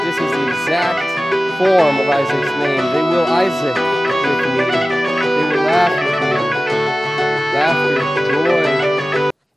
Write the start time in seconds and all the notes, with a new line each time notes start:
Already playing: B4
0.02 E3 B3 G4
0.17 G2 E3 B3 G4 C#5
0.33 G2 E3 B3 G4 B4
0.48 G2 E3 B4 C#5
0.52 B3 G4
0.66 E3 B3 G4 D5
0.78 F#5
0.82 G2 E3 B3 G4 E5
0.97 G4 D5 F#5
1.01 E3 B3
1.15 G2 E3 B3 G4 C#5
1.32 G2 E3 B3 G4 B4
1.48 G2 E3 B3 G4
1.62 E3 B3 G4
1.78 A2 D3 A3 F#4 A4
1.95 D3 A3 F#4
2.12 A2 D3 A3 F#4 C#5
2.28 A2 D3 A3 F#4 B4
2.43 A2 D3 C#5
2.47 A3 F#4 B4
2.61 D3 A3 F#4 D5
2.77 G2 E3 B3 F#4 E5
2.94 E3 B3 F#4
3.11 G2 E3 B3 F#4
3.27 G2 E3 B3 F#4
3.44 G2 E3 B3 F#4
3.58 E3 B3 F#4
3.75 G2 E3 B3 G4 B4
3.92 E3 B3 G4
4.05 G2 C#5 E5
4.09 E3 B3 G4 C#5
4.23 G2 E3 B3 G4 B4
4.39 G2 E3 B3 B4 C#5
4.44 G4 B4
4.56 E3 B3 G4 D5
4.69 G2 E3 E5 F#5
4.74 B3 G4 E5
4.81 E5 F#5
4.90 E3 B3 G4 D5
5.04 G2 E3 B3 C#5
5.09 G4
5.18 B4 E5
5.23 G2 E3 B3 G4 B4
5.39 G2 E3 B3 G4 A4
5.51 G4 C#5
5.56 E3 B3 G4
5.68 A2 A4
5.73 D3 A3 F#4 A4
5.87 F#4 C#5
5.91 D3 A3 C#5
5.98 D5 E5
6.06 A2 D3 A3 F#4 D5
6.13 E5
6.18 F#4 D5
6.22 A2 D3 A3
6.31 E5
6.35 A2 D3 C#5
6.40 A3 F#4 C#5
6.52 A3 F#4 B4
6.57 D3
6.67 A2 D3 A4
6.71 A3 F#4 A4
6.86 D3 A3 F#4
7.03 A2 D3 A3 F#4
7.18 A2 D3 A3 F#4
7.36 A2 D3 A3 F#4
7.52 D3 A3 F#4
7.61 B4 C#5
7.67 G2 D3 B3 G4 B4
7.84 D3 B3 G4 B4
7.96 G2 C#5 E5
8.00 D3 B3 G4 C#5
8.15 G2 D3 B3 G4 B4
8.30 G2 D3 B3 B4 C#5
8.34 G4 B4
8.46 B3 G4 D5 E5
8.50 D3 D5
8.64 G2 D3 B3 G4 E5
8.79 G4 D5 F#5
8.84 D3 B3 D5
8.97 G2 D3 B3 G4 C#5
9.12 D3 B3 G4 B4 E5
9.17 G2